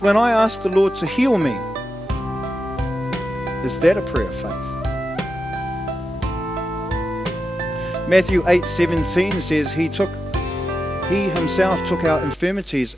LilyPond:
<<
  \new Staff \with { instrumentName = "Five-string banjo" } { \time 6/8 \key c \major \tempo 4. = 58 b'8 d''8 g''8 b''8 g''8 d''8 | c'8 e''8 g''4 g''8 e''8 | c''8 e''8 g''8 c'''8 g''8 e''8 | c'8 e''8 a''8 c'''8 a''8 e''8 |
b'8 d''8 g''8 b''8 g''8 d''8 | f'8 g'8 a'8 f''8 a'8 g'8 | }
  \new Staff \with { instrumentName = "Trumpet" } { \time 6/8 \key c \major g'8 g'8 g'8 b'4 r8 | g'4 b'4. c''8 | c''8 d''8 e''8 g''4 r8 | a'4 b'8 c''4. |
b'2 r4 | r8 d''8 c''8 b'4 a'8 | }
  \new Staff \with { instrumentName = "Twelve-string acoustic guitar" } { \time 6/8 \key c \major r2. | r2. | r2. | r2. |
r2. | <f g c' g' a'>4 <g c' g' a'>8 <f g c' g' a'>4 <c' g' a'>8 | }
  \new Staff \with { instrumentName = "Steel-string acoustic guitar" } { \clef bass \time 6/8 \key c \major << { d'8 d'2~ d'8 | <e g c' e'>8 c'4 g8 e'8 c'8 | e'8 c'4 g8 e'8 c'8 | e'2. |
g'8 d'4 b8 g'8 d'8 | r2. | } \\ { g,4. g,8 a,8 b,8 | c4. e4. | c4. e4. | a,4. c8 b,8 a,8 |
g,4. d4. | r2. | } >> }
  \new Staff \with { instrumentName = "Fingered electric bass" } { \clef bass \time 6/8 \key c \major r2. | c,4 c8 c,4. | c,4 c8 c,4. | a,,4 a,8 a,,4. |
g,,4 g,8 g,,4. | f,,4 f,,16 r16 f,4 f,,8 | }
  \new DrumStaff \with { instrumentName = "Drums" } \drummode { \time 6/8 r4. r4. | <hh bd>8 hh8 <hh bd>8 <hh sn>8 hh8 hh8 | <hh bd>8 hh8 <hh bd>8 <hh sn>8 hh8 hh8 | <hh bd>8 hh8 <hh bd>8 <hh sn>8 hh8 hh8 |
<hh bd>8 hh8 <hh bd>8 <hh sn>8 hh8 hh8 | <cymc bd>8 hh8 hh8 <hh sn>8 hh8 hh8 | }
>>